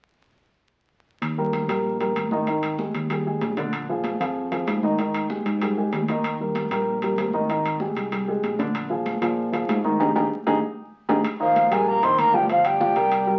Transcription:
1.22 fretless electric bass D#2, high conga, high timbale
1.37 grand piano G3 G4 A#4, high conga
1.53 high conga, high timbale
1.68 fretless electric bass A#1, grand piano G3 G4 A#4, high conga, high timbale
1.85 high conga
2.00 grand piano G3 G4 A#4, high conga, high timbale
2.15 fretless electric bass G#1, high conga, high timbale
2.31 grand piano D#3 D#4 D#5, high conga
2.47 grand piano D#3 D#4 D#5, high conga, high timbale
2.63 high conga, high timbale
2.79 grand piano G#3 G4 G#4, high conga
2.94 fretless electric bass D#2, high conga, high timbale
3.10 grand piano G3 G4 G#4, high conga, high timbale
3.26 grand piano G#3 G4 G#4, high conga
3.41 fretless electric bass A#1, high conga, high timbale, low timbale
3.57 grand piano D3 D4 D5, high conga, high timbale
3.73 high conga, high timbale
3.88 grand piano F3 F4 G#4, high conga
4.04 high conga, high timbale
4.20 fretless electric bass F2, grand piano F3 F4 G#4, high conga, high timbale
4.36 high conga
4.52 grand piano F3 F4 G#4, high conga, high timbale
4.67 fretless electric bass G#2, high conga, high timbale, low timbale
4.83 grand piano D#3 D#4 D#5, high conga
4.99 grand piano D#3 D#4 D#5, high conga, high timbale
5.14 high conga, high timbale
5.30 grand piano G#3 G4 G#4, high conga
5.46 fretless electric bass G#2, high conga, high timbale
5.61 grand piano G3 G4 G#4, high timbale
5.77 grand piano G#3 G4 G#4, high conga
5.92 fretless electric bass D#2, high conga, high timbale, low timbale
6.08 grand piano D#3 D#4 D#5, high conga, high timbale
6.24 high conga, high timbale
6.40 grand piano G3 G4 A#4, high conga
6.55 high conga, high timbale
6.71 fretless electric bass A#1, grand piano G3 G4 A#4, high conga, high timbale
6.87 high conga
7.02 grand piano G3 G4 A#4, high conga, high timbale
7.18 fretless electric bass G#1, high conga, high timbale, low timbale
7.33 grand piano D#3 D#4 D#5, high conga
7.49 grand piano D#3 D#4 D#5, high conga, high timbale
7.65 high conga, high timbale
7.80 grand piano G#3 G4 G#4, high conga
7.96 fretless electric bass C2, high conga, high timbale
8.12 grand piano G3 G4 G#4, high conga, high timbale
8.28 grand piano G#3 G4 G#4, high conga
8.43 fretless electric bass A#1, high conga, high timbale
8.59 grand piano D3 D4 D5, high conga, high timbale
8.75 high conga, high timbale
8.90 grand piano F3 F4 G#4, high conga
9.06 high conga, high timbale
9.21 fretless electric bass A#2, grand piano F3 F4 G#4, high timbale
9.38 high conga
9.52 grand piano F3 F4 G#4, high conga, high timbale
9.68 fretless electric bass G#2, high conga, high timbale, low timbale
9.84 grand piano D#3 D#4 D#5, high conga
10.00 fretless electric bass G#1, grand piano D#4 G4 G#4, high conga, high timbale
10.15 fretless electric bass G#1, grand piano D#4 G4 G#4, high conga, high timbale
10.47 fretless electric bass G#1, grand piano D#4 G4 G#4, high conga, high timbale
11.09 fretless electric bass G#1, grand piano D#4 G4 G#4, high conga, high timbale
11.24 high conga, high timbale
11.40 grand piano D#3 D#4 D#5, tenor saxophone F3, flute F5, high conga
11.56 high conga, high timbale
11.71 fretless electric bass A#1, grand piano G3 G4 A#4, tenor saxophone G#3, flute G#5, high timbale
11.87 tenor saxophone A#3, flute A#5, high conga
12.03 grand piano D#3 D#4 D#5, tenor saxophone C4, flute C6, high timbale
12.18 fretless electric bass G1, tenor saxophone A#3, flute A#5, high conga, high timbale
12.34 grand piano F3 F4 F5, tenor saxophone G3, flute G5, high conga
12.49 grand piano F3 F4 F5, tenor saxophone F3, flute F5, high conga, high timbale
12.65 tenor saxophone G3, flute G5, high timbale
12.80 grand piano F3 F4 F5, high conga
12.96 fretless electric bass C2, grand piano G3 G4 A#4, high conga, high timbale
13.12 high conga, high timbale
13.27 grand piano G3 G4 A#4, high conga

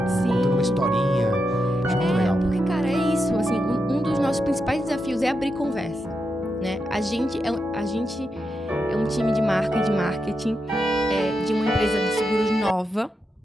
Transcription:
Already playing: harp B1 G4 G5
0.17 harp D4
0.31 harp B4 B5
0.50 harp G4
0.82 harp D4 C#5 C#6
1.18 harp B3
1.33 harp D5 D6
1.52 harp B2
1.85 harp B1 F#5 F#6
2.22 harp D4
2.58 harp E4
2.93 harp D4 E5 E6
3.30 harp G#3
3.46 harp D5 D6
3.69 harp B2
4.04 harp A1 C#5 C#6
4.46 harp C#4
4.87 harp E4
5.25 harp C#4
5.64 harp A3
6.04 harp E2
6.42 harp A3
6.80 harp C#4
7.19 harp E4
7.57 harp C#4
7.96 harp A3
8.36 harp E2
8.68 harp D2 F#4 A4 D5
9.20 harp E5
9.71 harp A3 A4 D5 F#5
10.69 harp A3 D4 G5, violin B4
11.18 violin A4
11.66 harp A4 D5 F#5, violin B4
12.17 violin A4
12.65 harp C#2 C#5 E5 A5, violin C#5

